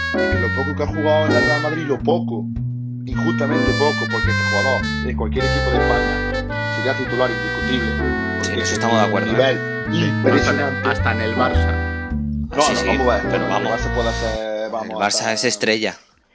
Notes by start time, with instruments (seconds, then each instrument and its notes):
Already playing: upright bass E2, muted trumpet C#5
0.14 grand piano G#3 C#4 E4 F#4 C#5, muted trumpet B4
0.31 upright bass F#2, muted trumpet A#4
0.73 muted trumpet C#4
0.88 upright bass G#2
0.92 muted trumpet E4
1.27 grand piano B3 C#4 D#4 F#4 G#4, muted trumpet A#4
1.44 upright bass B2
2.00 upright bass A#2
2.56 upright bass B2
3.12 upright bass A#2, muted trumpet A#4
3.50 grand piano C4 D4 E4 G4 B4, muted trumpet D5
3.67 upright bass A2
4.09 muted trumpet A#4
4.23 upright bass G2, muted trumpet C5
4.79 upright bass D2, muted trumpet A4
5.36 upright bass C2, tenor saxophone C4, muted trumpet A4
5.73 grand piano B3 D4 G4 A4 F#5, tenor saxophone B3
5.77 muted trumpet G4
5.92 upright bass G1
6.31 tenor saxophone C4, muted trumpet A4
6.48 upright bass A1, tenor saxophone D4, muted trumpet B4
7.05 upright bass B1, tenor saxophone B3, muted trumpet G4
7.61 upright bass D2
7.98 tenor saxophone A3, grand piano A3 C4 E4 F#4 A4, muted trumpet F#4
8.16 upright bass F#2
8.54 tenor saxophone A3, muted trumpet F#4
8.73 upright bass A2, tenor saxophone A3, muted trumpet E4
9.11 tenor saxophone B3, muted trumpet G4
9.29 upright bass B2, tenor saxophone A3, muted trumpet F#4
9.85 upright bass A2, tenor saxophone D#4, muted trumpet A4
10.24 grand piano G3 B3 D4 E4 F#4, tenor saxophone B3, muted trumpet G4
10.42 upright bass G2
10.80 tenor saxophone C4, muted trumpet A4
10.98 upright bass F#2, tenor saxophone D4, muted trumpet B4
11.36 grand piano G3 B3 D4 E4 F#5
11.54 upright bass E2, tenor saxophone B3, muted trumpet G4
12.10 upright bass D2
12.49 tenor saxophone B3, muted upright bass stroke
12.53 muted trumpet F#4
12.67 upright bass C#2, grand piano G3 B3 C#4 E4 B4
13.22 upright bass B1, grand piano G3 B3 C#4 E4 G4, tenor saxophone G3
13.27 muted trumpet E4
13.61 tenor saxophone B3, muted trumpet G4
13.79 upright bass A#1, tenor saxophone A#3, muted trumpet F#4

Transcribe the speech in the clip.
y que lo poco que ha jugado en el Real Madrid, lo poco, injustamente poco, porque este jugador en cualquier equipo de España sería titular indiscutible. Porque Sí, en eso estamos de acuerdo, Un ¿eh? nivel Sí, impresionante. Hasta en, hasta en el Barça. Ah, no, sí, no, sí, vamos a ver. pero Bueno, vamos. El Barça puede hacer, vamos, el Barça hasta- es estrella.